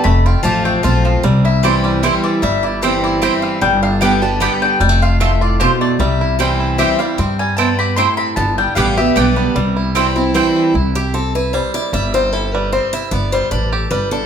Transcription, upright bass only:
\new Staff \with { instrumentName = "Upright bass" } { \clef bass \time 3/4 \key c \major \tempo 4 = 152 f,,4 a,,4 b,,4 | c,2. | g,,2. | g,,2. |
f,,2. | c,2. | g,2. | g,,4 a,,4 b,,4 |
c,2. | c,2. | g,,2. | g,,4 a,,4 g,,4 | }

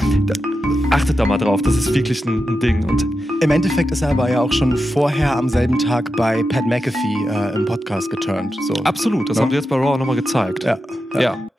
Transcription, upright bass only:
\new Staff \with { instrumentName = "Upright bass" } { \clef bass \time 7/4 \key c \lydian \tempo 4 = 147 c,16 g,8 r8. c,4. g,8 r8 c,16 r16 a,,8 r8. c8 r16 e,8 | c,16 g,8 r8. c,4. g,8 r8 c,16 r16 a,,8 r8. c8 r16 e,8 | r1. r4 | r1. r4 | }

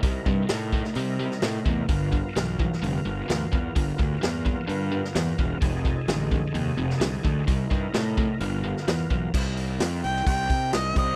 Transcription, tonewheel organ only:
\new Staff \with { instrumentName = "Tonewheel organ" } { \time 4/4 \key c \mixolydian \tempo 4 = 129 <dis' e' bes'>1 | <b f' ais'>1~ | <b f' ais'>1 | <ees' gis' a'>1 |
<dis' e' bes'>2 <b f' ais'>2 | \tuplet 3/2 { <e' f' b'>8 <dis' e' bes'>4~ } <dis' e' bes'>2. | }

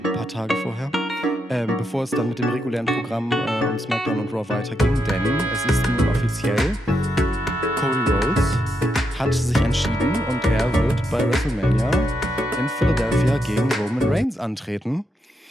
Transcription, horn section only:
\new Staff \with { instrumentName = "Horn section" } { \time 4/4 \key fis \minor \tempo 4 = 101 r1 | r1 | <cis' e' gis'>2. r8 <e' fis' a'>8~ | <e' fis' a'>2.~ <e' fis' a'>8 r8 |
<d' e' ais'>2. r8 <d' fis' b'>8~ | <d' fis' b'>2.~ <d' fis' b'>8 r8 | }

